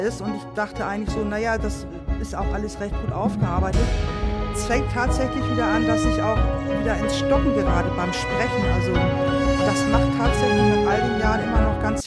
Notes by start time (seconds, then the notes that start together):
0.07 A#1 A#2 C#4 A#4 F#5
0.23 A#2 C#4 A#4 F#5
0.57 A#2 C#4 A#4 F#5
0.73 A#1 A#2 C#4 A#4 F#5
0.89 A#2 C#4 A#4 F#5
1.06 C#2 G#2 C#3 G#3 C#4 E4 G#4 E5, taiko
1.24 C#3 C#4 G#4 E5
1.40 C#2 C#3 C#4 G#4 E5
1.57 C#3 C#4 G#4 E5, taiko
1.74 C#2 C#3 C#4 G#4 E5
1.91 C#3 C#4 G#4 E5
2.07 C#2 C#3 C#4 G#4 E5, taiko
2.40 C#2 G#2 C#3 G#3 C#4 E4 G#4 E5, taiko
2.74 C#2 C#3 C#4 G#4 E5
2.89 C#3 C#4 G#4 E5, taiko
3.08 taiko mid
3.23 C#3 C#4 G#4 E5, taiko high
3.40 C#2 C#3 C#4 G#4 E5, taiko mid
3.57 C#3 C#4 G#4 E5, taiko low
3.74 G#1 G#2 D#3 G#3 B3 G#4 B4 D#5, concert bass drum, taiko, crash, impact
3.91 taiko low-mid
4.07 G#1 B4 D#5
4.23 taiko
4.40 G#1 B4 D#5
4.73 G#1 B4 D#5, taiko
5.06 G#1 D#3 B3 D#4 B4 D#5, taiko
5.23 taiko low-mid
5.39 G#1 B4 D#5
5.72 G#1 B4 D#5
5.88 taiko low-mid
6.03 G#1 B4 D#5, taiko
6.36 G#1 C#3 D#3 B3 C#4 B4 C#5 D#5, taiko
6.53 taiko low-mid
6.69 G#1 B4 D#5
6.85 taiko
7.01 G#1 B4 D#5
7.33 G#1 B4 D#5, taiko
7.65 G#1 B2 D#3 B3 B4 D#5, taiko
7.82 taiko low-mid
7.98 G#1 B4 D#5
8.30 G#1 B4 D#5
8.47 taiko low-mid
8.62 G#1 B4 D#5, taiko
8.94 A#1 C#3 F#3 C#4 C#5 F#5, taiko
9.12 taiko low-mid
9.27 A#1 C#5 F#5
9.44 taiko
9.59 A#1 C#5 F#5
9.92 A#1 C#5 F#5, taiko
10.25 A#1 F#3 G#3 C#4 G#4 C#5 F#5 G#5, taiko
10.42 taiko low-mid
10.57 A#1 C#5 F#5
10.90 A#1 F#3 F#4 C#5 F#5
11.07 taiko low-mid
11.22 A#1 C#5 F#5, taiko
11.39 D#3 D#4 D#5
11.55 C#2 C#3 E3 C#4 C#5 E5, taiko
11.72 taiko low-mid
11.88 C#2 C#5 E5